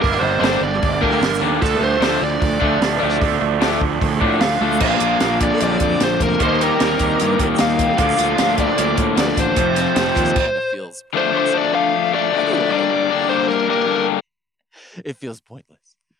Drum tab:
CC |--------|--------|--------|x-------|
HH |o-o-o-o-|o-o-o-o-|o-o-o-o-|-xxxxxxx|
SD |--o---o-|--o---o-|--o---o-|--o---o-|
T1 |--------|--------|-------o|--------|
BD |o---oo--|o---oo--|o--ooo--|o--o-o-o|

CC |--------|--------|----x---|--------|
HH |xxxxxxxx|xxxxxxxx|xxxx----|--------|
SD |--o---o-|--o---o-|-oo-----|--------|
T1 |--------|--------|--------|--------|
BD |o--o-o-o|o--o-o-o|o--oo---|--------|

CC |--------|
HH |--------|
SD |--------|
T1 |--------|
BD |--------|